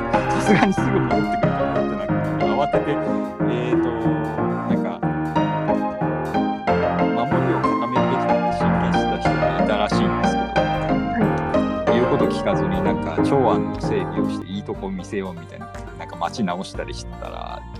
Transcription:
Already playing: G4 A#4
0.13 C2 C3 C5 D#5 G#5
0.46 G#3 D#4 G5
0.77 C2 C3
1.11 G#3 D#4 F5
1.43 C#2 C#3 D#5
1.59 C#5
1.76 G#3 C#4 F4 D#5
2.08 G#1 G#2
2.41 G#3 C#4 F4 F5
2.73 D#2 D#3 G#4 C5 D#5
3.07 G#3 C4 D#4
3.40 G#1 G#2
3.72 E2 E3
4.04 D#2 D#3
4.38 A#1 A#2
4.70 G3 A#3 D#4
5.03 D#2 D#3
5.36 G#1 G#2 D#5 A#5
5.68 G#3 C4 D#4 C5 D#5 G#5
6.01 D#1 D#2
6.34 G#3 C4 D#4 G5
6.67 F1 F2 A4 C5 F5
6.83 D#5
6.99 A3 C4 D#4 A4 C5 F5
7.31 C2 C3
7.64 A3 C4 D#4 C6
7.96 A#1 A#2 D5 F5 A#5
8.29 F3 A#3 D4 D5 F5 G#5
8.60 F1 F2
8.94 F3 A#3 D4 G5
9.25 D#1 D#2 F5
9.42 D#5
9.59 G3 A#3 C#4 F5
9.91 A#1 A#2
10.24 G3 A#3 C#4 G5
10.56 G#1 G#2 C5 D#5 G5
10.89 D#3 G#3 C4 F5
11.21 D#1 D#2
11.54 D#3 G#3 C4 D#5
11.87 A#1 A#2 G#4 A#4 D5
12.03 C5
12.20 D3 G#3 A#3 G4 A#4 C#5
12.52 D#1 D#2
12.85 D#3 G3 A#3 A#4
13.18 G#1 G#2 C4 D#4 G#4
13.50 D#3 G#3 C4
13.83 D#1 D#2
14.16 D#3 G#3 C4

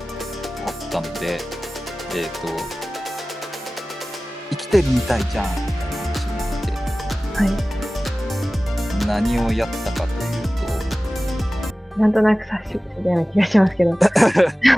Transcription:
Already playing: G2 D3 G3 A#3 D4 A#4 A5, riser
0.09 D5, closed hi-hat, shekere
0.20 G2 G3 A#3 D4 A#4, snare, open hi-hat
0.33 D5, closed hi-hat, shekere
0.43 D4 F5, snare, closed hi-hat, shekere
0.56 G2 G3 A#3 D4 A4, closed hi-hat, shekere
0.68 G5, snare, open hi-hat
0.81 D4 E5, closed hi-hat, shekere
0.92 A#2 F3 D4 A#4 D5, snare, closed hi-hat, shekere
1.04 F5, snare, closed hi-hat, shekere
1.16 A#2 F3 A#3 D4 A#4 F5, snare, open hi-hat
1.28 C5 F5, snare, closed hi-hat, shekere
1.39 A#4, snare, closed hi-hat, shekere
1.52 A#2 F3 A#3 D4 A#4, snare, closed hi-hat, shekere
1.63 A#5, snare, open hi-hat
1.75 D4, snare, closed hi-hat, shekere
1.87 A#2 F3 A#3 D4 C5 F5, snare, closed hi-hat, shekere
2.00 F5, snare, closed hi-hat, shekere
2.11 A#2 F3 A#3 D4 C5 D5, snare, open hi-hat
2.23 F5, snare, closed hi-hat, shekere
2.35 D4 A#5, snare, closed hi-hat, shekere
2.47 A#2 F3 A#3 D4 A#4, snare, closed hi-hat, shekere
2.58 A#5, snare, open hi-hat
2.71 D4 A5, snare, closed hi-hat, shekere
2.82 C3 G3 C4 E4 C5 G5, snare, closed hi-hat, shekere
2.95 E5, snare, closed hi-hat, shekere
3.06 E3 C4 G4 C5 E5, snare, open hi-hat
3.18 E5 F5, snare, closed hi-hat, shekere
3.29 E5, snare, closed hi-hat, shekere
3.42 E3 C4 G4 C5, snare, closed hi-hat, shekere
3.54 G5, snare, open hi-hat
3.66 C4, snare, closed hi-hat, shekere
3.77 E3 C4 G4 D5 E5, snare, closed hi-hat, swell, shekere
3.90 E5, snare, closed hi-hat, shekere
4.01 E3 C4 G4 C5 D5, snare, open hi-hat
4.14 E4, snare, closed hi-hat, shekere
4.73 D2 D3 D4 F4 A4 D5, kick, closed hi-hat, crash, downlifter, shekere
4.85 F5, closed hi-hat, shekere
4.97 F3 A3 D4 A4 F5, open hi-hat
5.09 D2 E5 F5, cross-stick, closed hi-hat, shekere
5.20 F5, kick, clap, closed hi-hat, cowbell
5.33 F3 A3 D4 A4, closed hi-hat, high conga, shekere
5.44 A1 A5, cross-stick, open hi-hat
5.57 D4 G5, closed hi-hat, cowbell, shekere
5.68 F3 A3 D4 C5 F5, kick, closed hi-hat, shekere
5.80 D2 F5, closed hi-hat, shekere
5.92 F3 A3 D4 A4 D5, open hi-hat, high conga
6.04 D2 F5, closed hi-hat, shekere
6.16 D4 F5, kick, clap, closed hi-hat, shekere
6.28 F3 A3 D4 A4, closed hi-hat, high woodblock, shekere
6.39 D1 A5, open hi-hat
6.52 D4, closed hi-hat, high conga, shekere
6.63 G1 G3 A#3 D4 G5, kick, closed hi-hat, shekere
6.76 D5, closed hi-hat, shekere
6.87 G2 G3 A#3 D4 A4 D5, kick, open hi-hat
6.99 G1 D5, cross-stick, closed hi-hat, shekere
7.11 E5, kick, clap, closed hi-hat, cowbell, shekere
7.23 G2 G3 A#3 D4 A4, closed hi-hat, high conga, shekere
7.35 D1 G5, open hi-hat
7.47 D4, closed hi-hat, shekere
7.58 G2 G3 A#3 D4 A#4 D5, kick, closed hi-hat, shekere
7.71 G1 D5, closed hi-hat, cowbell, shekere
7.82 G2 G3 A#3 D4 A4 A#4, open hi-hat, high conga, high woodblock
7.95 G1 D5, closed hi-hat, shekere
8.06 D4 C5, kick, clap, closed hi-hat, shekere
8.19 G2 G3 A#3 D4 A4, closed hi-hat, shekere
8.30 G2 G5, open hi-hat
8.42 D4 E5, closed hi-hat, high conga, shekere
8.54 A#1 A#3 D4 F4 D5, kick, closed hi-hat, shekere
8.66 F5, closed hi-hat, shekere
8.78 A#2 F3 A#3 D4 A#4 F5, open hi-hat
8.90 A#1 E5 F5, cross-stick, closed hi-hat, shekere
9.01 F5, kick, clap, closed hi-hat, cowbell, shekere
9.14 A#2 F3 A#3 D4 A#4, closed hi-hat, high conga, shekere
9.25 F1 A#5, cross-stick, open hi-hat
9.38 D4 G5, closed hi-hat, cowbell, shekere
9.49 A#2 F3 A#3 D4 C5 F5, kick, closed hi-hat, shekere
9.62 A#1 F5, closed hi-hat, shekere
9.73 A#2 F3 A#3 D4 A#4 D5, open hi-hat, high conga
9.85 A#1 F5, closed hi-hat, shekere
9.96 D4, kick, clap, closed hi-hat, shekere
10.09 A#2 F3 A#3 D4 A#4, closed hi-hat, high woodblock, shekere
10.20 A#2 D5 A#5, open hi-hat
10.33 D4, closed hi-hat, high conga, shekere
10.44 C2 C3 C4 E4 G4 E5, kick, closed hi-hat, shekere
10.57 E5, closed hi-hat, shekere
10.68 E3 C4 G4 C5 E5, kick, open hi-hat
10.80 C2 E5, cross-stick, closed hi-hat, shekere
10.91 C5, kick, clap, closed hi-hat, cowbell, shekere
11.04 E3 C4 G4 C5, closed hi-hat, high conga, shekere
11.16 G1 G5, open hi-hat
11.28 C4, closed hi-hat, shekere
11.39 E3 C4 G4 D5 E5, kick, closed hi-hat, shekere
11.52 C2 E5, closed hi-hat, cowbell, shekere
11.63 E3 C4 G4 C5, open hi-hat, high conga, high woodblock

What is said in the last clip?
あったので、えっ、と、生きてるみたいじゃんみたいな話になって、はい。何をやったかというと、なんとなく察したような気がしますけど。